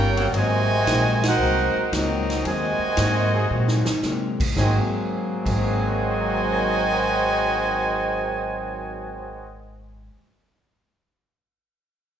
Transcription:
Already playing: upright bass G1, hollow-body jazz guitar D#3 G3 C#4 F4, trombone section A#3 C#4 G4, trumpet section F4 A#4 C#5 G5
0.16 trombone section F#3 A#3 C4 F#4, ride
0.33 upright bass G#1, hollow-body jazz guitar G#2 F#3, trombone section C3 D#3 F#3 G#3 A#3 C4 G#4, trumpet section F#4 C5 D#5 G#5, kick, ride
0.38 hollow-body jazz guitar A#3 C4
0.87 upright bass A#1, hollow-body jazz guitar G#2 F#3 A#3 C4, kick, snare, hi-hat pedal, ride
1.23 trombone section C4 D#4 F#4, snare, ride
1.28 trumpet section D#4 A#4 C5 F#5
1.39 upright bass C2, hollow-body jazz guitar G#2 F#3 A#3 C4
1.75 muted upright bass stroke
1.92 upright bass C#2, hollow-body jazz guitar G#2 F#3 A#3 C4, trombone section F#3 C4 D#4, trumpet section C4 F#4 A#4 D#5, kick, snare, hi-hat pedal, ride
2.30 snare, ride
2.44 upright bass D#2, hollow-body jazz guitar G#2 F#3 A#3, trombone section C3 D#3 F#3 G#3 A#3 C4 G#4, trumpet section G#5, kick, ride
2.48 hollow-body jazz guitar C4, trumpet section F#4 C5 D#5
2.79 muted upright bass stroke
2.97 upright bass G#2, hollow-body jazz guitar G#2 F#3 A#3 C4, kick, snare, hi-hat pedal, ride
3.33 trombone section F#3 A#3 C4 G#4
3.50 hollow-body jazz guitar G#2 F#3 A#3, upright bass A#2
3.55 hollow-body jazz guitar C4
3.68 snare
3.85 muted upright bass stroke, snare
4.03 hollow-body jazz guitar G#2 F#3 A#3 C4, upright bass C3, snare, hi-hat pedal
4.40 kick, crash
4.52 hollow-body jazz guitar G#2, trombone section F#3 A#3 C4 G#4
4.56 upright bass G#1, trombone section G#2 D#3 F#3 C4, hollow-body jazz guitar F#3, trumpet section F#4 C5 D#5 G#5, kick, snare
4.66 hollow-body jazz guitar A#3
4.72 hollow-body jazz guitar C4
5.42 upright bass G#1, hollow-body jazz guitar G#2, trombone section G#2 D#3 F#3 C4, kick, crash
5.48 hollow-body jazz guitar F#3, trumpet section F#4 C5 D#5 G#5
5.56 hollow-body jazz guitar A#3
5.61 hollow-body jazz guitar C4

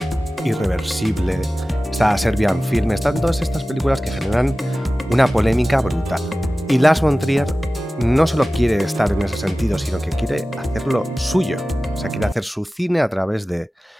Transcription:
Already playing: tine electric piano D#3 C#4 F#4 G#4 F5
0.00 log drum bass D#2, marimba G#4 C#5 F5 F#5, snare, shaker
0.11 kick, high bongo, low conga, shaker
0.26 shaker
0.38 log drum bass D#3, tine electric piano D#3 C#4 F4 F#4 A#4, marimba G#4 C#5 F5 F#5, cross-stick, open hi-hat, high bongo, shaker
0.52 tine electric piano D#3 C#4 F4 F#4 A#4, high bongo, shaker
0.64 log drum bass D#2, kick, low conga, shaker
0.79 cross-stick, low bongo, shaker
0.91 tine electric piano F#5, cross-stick, open hi-hat, shaker
1.05 log drum bass D#2, snare, low bongo, shaker
1.17 tine electric piano G#4 C#5 A#5, kick, high bongo, shaker
1.31 log drum bass C#2, shaker
1.43 log drum bass D#2, tine electric piano C5 F5, open hi-hat, shaker
1.57 tine electric piano C#5 F#5, shaker
1.69 log drum bass C2, tine electric piano C3 G3 D4 D#4 F4 A#4, marimba A#4 D5 D#5 F5, kick, low conga, shaker
1.84 tine electric piano C3 G3 D4 D#4 F4 G4, shaker
1.96 open hi-hat, shaker
2.10 log drum bass C2, marimba A#4 D5 D#5 F5, cross-stick, shaker
2.22 kick, high bongo, low conga, shaker
2.37 shaker
2.48 log drum bass C3, tine electric piano C3 G3 D4 D#4 F4 G4, marimba A#4 D5 D#5 F5, cross-stick, open hi-hat, shaker
2.63 high bongo, shaker
2.75 log drum bass C2, marimba A#4 D5 D#5 F5, kick, low conga, shaker
2.89 low bongo, shaker
3.01 open hi-hat, shaker
3.15 log drum bass A#1, marimba A#4 D5 D#5 F5, low bongo, shaker
3.27 kick, high bongo, shaker
3.42 marimba A#4 D5 D#5 F5, kick, cross-stick, shaker
3.54 open hi-hat, shaker
3.68 shaker
3.80 log drum bass C2, tine electric piano C3 G3 D#4 F4 C5 D5, marimba A#4 D5 D#5 F5, kick, low conga, shaker
3.95 shaker
4.06 open hi-hat, shaker
4.21 log drum bass C2, marimba A#4 D5 D#5 F5, snare, shaker
4.32 kick, high bongo, low conga, shaker
4.47 shaker
4.59 log drum bass C3, tine electric piano C3 G3 D4 D#4 F4 A#4, marimba A#4 D5 D#5 F5, cross-stick, open hi-hat, shaker
4.73 tine electric piano C3 G3 D4 D#4 F4 A#4, high bongo, shaker
4.85 log drum bass C2, kick, low conga, shaker
5.00 cross-stick, low bongo, shaker
5.12 cross-stick, open hi-hat, shaker
5.26 log drum bass C2, snare, low bongo, shaker
5.38 kick, high bongo, shaker
5.52 log drum bass A#1, tine electric piano C5 F5, kick, shaker
5.64 log drum bass C2, tine electric piano D5 G5, open hi-hat, shaker
5.78 tine electric piano A#4 D#5, shaker
5.90 log drum bass F2, tine electric piano F3 D#4 G4 G#4 A#4, marimba G#4 A#4 D#5 G5, kick, low conga, shaker
6.05 tine electric piano F3 D#4 G4 G#4 C5, shaker
6.17 open hi-hat, shaker
6.31 log drum bass F2, marimba G#4 A#4 D#5 G5, cross-stick, shaker
6.43 kick, high bongo, low conga, shaker
6.58 shaker
6.69 log drum bass F3, tine electric piano F3 D#4 G4 G#4 A#4, marimba G#4 A#4 D#5 G5, cross-stick, open hi-hat, shaker
6.84 high bongo, shaker
6.96 log drum bass G2, marimba G#4 A#4 D#5 G5, kick, low conga, shaker
7.10 low bongo, shaker
7.23 open hi-hat, shaker
7.36 log drum bass F2, marimba G#4 A#4 D#5 G5, low bongo, shaker
7.48 kick, high bongo, shaker
7.63 marimba G#4 A#4 D#5 G5, kick, cross-stick, shaker
7.75 tine electric piano D#3 D#4 F4 F#4 G#4 C#5, open hi-hat, shaker
7.89 shaker
8.01 log drum bass D#2, marimba F#4 G#4 C#5 F5, kick, low conga, shaker
8.16 shaker
8.28 open hi-hat, shaker
8.42 log drum bass D#2, marimba F#4 G#4 C#5 F5, snare, shaker
8.54 kick, high bongo, low conga, shaker
8.68 shaker
8.80 tine electric piano D#3 D#4 F4 F#4 G#4 C5, log drum bass D#3, marimba F#4 G#4 C#5 F5, cross-stick, open hi-hat, shaker
8.94 tine electric piano D#3 D#4 F4 F#4 G#4 C#5, high bongo, shaker
9.06 log drum bass D#2, kick, low conga, shaker
9.21 cross-stick, low bongo, shaker
9.33 cross-stick, open hi-hat, shaker
9.47 log drum bass D#2, snare, low bongo, shaker
9.59 kick, high bongo, shaker
9.74 log drum bass C#2, tine electric piano G#4 C#5, shaker
9.85 log drum bass D#2, tine electric piano A#4 D#5, open hi-hat, shaker
10.00 tine electric piano C#5 F#5, shaker
10.12 tine electric piano C3 A#3 D#4 F4 D5, analog synth pad D#3 A#3 C4 D#4 F4, marimba A#4 C5 D5 D#5 F5, kick, low conga, shaker
10.26 shaker
10.38 shaker
10.52 tine electric piano C3 A#3 D#4 F4 G4, marimba A#4 C5 D5 D#5 F5, cross-stick, low bongo, shaker
10.64 kick, high bongo, low conga, shaker
10.79 tine electric piano C3 A#3 D#4 F4 D5, shaker
10.90 marimba A#4 C5 D5 D#5 F5, cross-stick, high bongo, shaker
11.05 high bongo, shaker
11.17 tine electric piano C3 A#3 D#4 F4 D5, marimba A#4 C5 D5 D#5 F5, kick, low conga, shaker
11.31 low bongo, shaker
11.43 shaker
11.58 tine electric piano C3 A#3 D#4 F4 D5, marimba A#4 C5 D5 D#5 F5, low bongo, shaker
11.69 kick, high bongo, shaker
11.84 tine electric piano C3 A#3 D#4 F4 F5, marimba A#4 C5 D5 D#5 F5, kick, cross-stick, shaker
11.96 shaker
12.10 shaker
12.22 tine electric piano C3 A#3 D#4 F4 A#4, marimba A#4 C5 D5 D#5 F5, kick, low conga, shaker

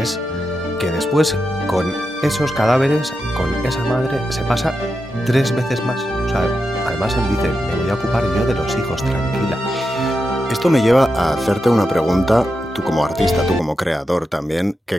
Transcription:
Already playing: harp F2 A3 A4 F5, clarinet A4, cor anglais D5, flute F6
0.00 viola section A3, french horn section A3, harp D5, violin section E5
0.16 harp A4, violin section D5
0.31 double bass section F1, cello section F2, harp F2
0.48 harp A3
0.63 viola section A3 D4, french horn section A3 D4, violin section A4 D5, harp D5
0.80 harp A4, violin section A#5
0.97 viola section A3 D4, french horn section A3 D4, violin section A4 D5 A5, harp D5
1.13 harp A4
1.28 double bass section G1, harp G2, cello section G2, clarinet A#4, cor anglais D5, violin section G5, flute G6
1.43 harp A#3
1.60 viola section A#3 D4, french horn section A#3 D4, violin section G4 D5
1.76 harp A#4, violin section D6
1.92 french horn section A#3 D4, viola section A#3 D4, violin section G4 D5
2.09 harp A#4
2.23 double bass section G1, cello section G2, harp G2, violin section C6
2.40 harp A#3
2.55 french horn section A#3 D4, viola section A#3 D4, violin section G4 D5
2.72 harp A#4, violin section A#5
2.89 viola section A#3 D4, french horn section A#3 D4, violin section G4 D5, harp D5
3.05 harp A#4
3.19 double bass section A#1, cello section A#2, harp A#2, clarinet G4, cor anglais D5, violin section D6, flute G6
3.35 harp G3, violin section C6
3.52 french horn section G3 D4, viola section G3 D4, violin section G4 D5
3.68 harp G4, violin section A#5
3.84 viola section G3 D4, french horn section G3 D4, violin section G4 D5 A5, harp D5
4.00 harp G4, violin section G5
4.15 double bass section A#1, harp A#2, cello section A#2
4.31 harp G3
4.46 viola section G3 D4, french horn section G3 D4, violin section G4 D5, harp D5
4.62 harp G4, violin section F5
4.79 french horn section G3 D4, viola section G3 D4, violin section G4 D5 E5, harp D5
4.96 harp G4
5.12 double bass section A#1, harp A#2, cello section A#2, clarinet G4, cor anglais D5, violin section D5, flute G6
5.27 harp G3
5.43 viola section G3 D4, french horn section G3 D4, violin section G4 D5, harp D5
5.59 harp G4, violin section A5
5.76 viola section G3 D4, french horn section G3 D4, violin section G4 D5, harp D5
5.91 harp G4
6.07 double bass section A#1, harp A#2, cello section A#2, violin section G5
6.23 harp G3
6.40 viola section G3 D4, french horn section G3 D4, violin section G4 D5
6.56 harp G4, violin section F5
6.73 french horn section G3 D4, viola section G3 D4, violin section G4 D5
6.90 harp G4
7.04 double bass section B1, cello section B2, harp B2, clarinet G4, cor anglais D5, violin section A5, flute F6
7.21 harp G3, violin section G5
7.36 french horn section G3 F4, viola section G3 F4, violin section G4 D5, harp D5
7.52 harp G4, violin section F5
7.70 french horn section G3 F4, viola section G3 F4, violin section G4 D5 E5
7.85 harp G4, violin section D5
8.02 double bass section B1, harp B2, cello section B2
8.18 harp G3
8.34 french horn section G3 F4, viola section G3 F4, violin section G4 D5
8.50 harp G4, violin section G5
8.67 viola section G3 F4, french horn section G3 F4, violin section G4 D5 F5
8.83 harp G4
8.97 double bass section C2, harp C3, cello section C3, clarinet G4, cor anglais A#4, violin section E5, flute E6
9.14 harp G3
9.31 viola section G3 E4, french horn section A#3 G4, violin section G4 A#4, harp A#4
9.48 harp G4, violin section A#5
9.64 viola section G3 E4, french horn section A#3 G4, violin section G4 A#4, harp E5
9.81 harp G4
9.95 double bass section C2, cello section C3, harp C3, violin section A5
10.11 harp G3, violin section G5
10.28 viola section G3 E4, french horn section A#3 G4, violin section G4 A#4, harp A#4
10.46 violin section F5
10.63 viola section G3 E4, french horn section A#3 G4, violin section G4 A#4 E5, harp E5
10.83 harp G4
10.98 double bass section C2, harp C3, cello section C3, clarinet G4, cor anglais C5, violin section G5, flute E6
11.17 harp G3
11.35 viola section G3 E4, french horn section C4 E4, cor anglais G4, violin section G4 C5, harp C5
11.73 viola section G3 E4, french horn section C4 E4, violin section G4 C5, harp E5
11.91 harp G4, cor anglais D5
12.09 double bass section C2, harp C3, cello section C3
12.26 harp G3
12.44 viola section G3 E4, french horn section C4 E4, violin section G4 C5, cor anglais C5, harp C5
12.64 harp G4
12.81 viola section G3 E4, french horn section C4 E4, violin section G4 C5
13.00 harp G4, cor anglais A#4
13.17 double bass section F1, harp F2, cello section F2, french horn section A4, violin section F5, concert bass drum, crash
13.27 harp F3
13.33 harp F4, violin section G5
13.43 harp C5
13.50 viola section A3 C4, french horn section F4, violin section F4 C5 A5, harp F4

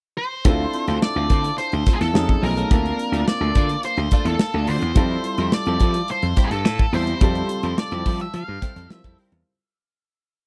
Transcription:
0.17 lead electric guitar C5
0.45 slap bass D2, clean electric guitar A3 C4 F4 A4, grand piano C4 D4 E4 F4 A4, kick, closed hi-hat
0.73 muted clean electric guitar stroke, closed hi-hat
0.88 slap bass D2, clean electric guitar A3 C4 F4 A4, closed hi-hat
1.02 lead electric guitar D5, muted clean electric guitar stroke, snare
1.16 slap bass D2, clean electric guitar A3 C4 F4 A4
1.30 slap bass D3, clean electric guitar A3 C4 F4 A4, kick, closed hi-hat
1.44 muted clean electric guitar stroke, closed hi-hat
1.58 lead electric guitar C5, muted clean electric guitar stroke, closed hi-hat
1.72 slap bass D2, muted clean electric guitar stroke, closed hi-hat
1.86 clean electric guitar A3 C4 F4 C5, kick, snare, closed hi-hat
1.94 lead electric guitar G#4
2.01 slap bass E2, lead electric guitar A4, muted clean electric guitar stroke, snare, closed hi-hat
2.13 slap bass F2, grand piano A3 C#4 D#4 F4 G#4, muted clean electric guitar stroke, snare
2.29 muted clean electric guitar stroke, kick
2.42 slap bass B1, clean electric guitar F3 A3 D#4 G#4, lead electric guitar A#4, open hi-hat
2.56 clean electric guitar F3 A3 D#4 A4, closed hi-hat
2.71 slap bass D2, clean electric guitar A3 D4 F4 A4, grand piano A#3 C4 D4 F4 A5, kick, closed hi-hat
2.86 closed hi-hat
2.99 muted clean electric guitar stroke, closed hi-hat
3.12 slap bass D2, clean electric guitar A3 D4 F4 A4, closed hi-hat
3.28 lead electric guitar D5, muted clean electric guitar stroke, snare
3.41 slap bass D2, clean electric guitar A3 D4 F4 A4
3.55 slap bass D3, clean electric guitar A3 D4 F4 A4, kick, closed hi-hat
3.69 muted clean electric guitar stroke, closed hi-hat
3.83 lead electric guitar C5, muted clean electric guitar stroke, closed hi-hat
3.97 slap bass D2, muted clean electric guitar stroke, closed hi-hat
4.11 clean electric guitar A3 D4 F4 A4, kick, closed hi-hat
4.25 slap bass E2, clean electric guitar A3 D4 F4 A4, lead electric guitar A4, closed hi-hat
4.39 muted clean electric guitar stroke, snare
4.54 slap bass D2, clean electric guitar A3 D4 F4 A4
4.67 slap bass D2, clean electric guitar A3 D4 F4 C5, lead electric guitar C5, open hi-hat
4.82 slap bass E2, muted clean electric guitar stroke, closed hi-hat
4.95 slap bass F2, grand piano G3 C4 E4 F4 A4, clean electric guitar G3 C4 E4 A4, kick, closed hi-hat
5.24 muted clean electric guitar stroke, closed hi-hat
5.38 slap bass F2, clean electric guitar G3 C4 E4 A4, closed hi-hat
5.52 lead electric guitar D5, muted clean electric guitar stroke, snare
5.66 slap bass F2, clean electric guitar G3 C4 E4 A4, closed hi-hat
5.80 slap bass F3, clean electric guitar G3 C4 E4 A4, kick, closed hi-hat
5.94 muted clean electric guitar stroke, closed hi-hat
6.08 lead electric guitar C5, muted clean electric guitar stroke, closed hi-hat
6.22 slap bass F2, muted clean electric guitar stroke, closed hi-hat
6.37 clean electric guitar G3 C4 E4 C5, kick, snare, closed hi-hat
6.44 lead electric guitar G#4
6.51 slap bass G2, lead electric guitar A4, muted clean electric guitar stroke, closed hi-hat
6.65 slap bass A2, muted clean electric guitar stroke, snare
6.79 muted clean electric guitar stroke, kick
6.93 slap bass E2, clean electric guitar G3 C4 E4 A4, lead electric guitar C5, open hi-hat
7.07 clean electric guitar G3 C4 E4 C5, closed hi-hat
7.21 slap bass F2, grand piano G3 C4 F4 G4 A4, clean electric guitar G3 C4 E4 A4, kick, closed hi-hat
7.35 closed hi-hat
7.49 muted clean electric guitar stroke, closed hi-hat
7.63 slap bass F2, clean electric guitar G3 C4 E4 A4, closed hi-hat
7.78 lead electric guitar D5, muted clean electric guitar stroke, snare
7.91 slap bass F2, clean electric guitar G3 C4 E4 A4, closed hi-hat
8.06 slap bass F3, clean electric guitar G3 C4 E4 A4, kick, open hi-hat
8.20 lead electric guitar E5, muted clean electric guitar stroke, closed hi-hat
8.34 slap bass F3, lead electric guitar F5, muted clean electric guitar stroke, closed hi-hat
8.48 slap bass G2, muted clean electric guitar stroke
8.62 clean electric guitar G3 C4 E4 A4, kick, snare, closed hi-hat
8.76 slap bass F2, clean electric guitar G3 C4 E4 A4, closed hi-hat
8.90 slap bass F3, grand piano G3 C4 E4 F4 A#4, lead electric guitar E5, muted clean electric guitar stroke, snare
8.97 grand piano C5
9.04 slap bass F2, clean electric guitar G3 C4 E4 A4, kick, closed hi-hat
9.18 clean electric guitar G3 C4 E4 C5, open hi-hat
9.32 slap bass E2, muted clean electric guitar stroke, closed hi-hat

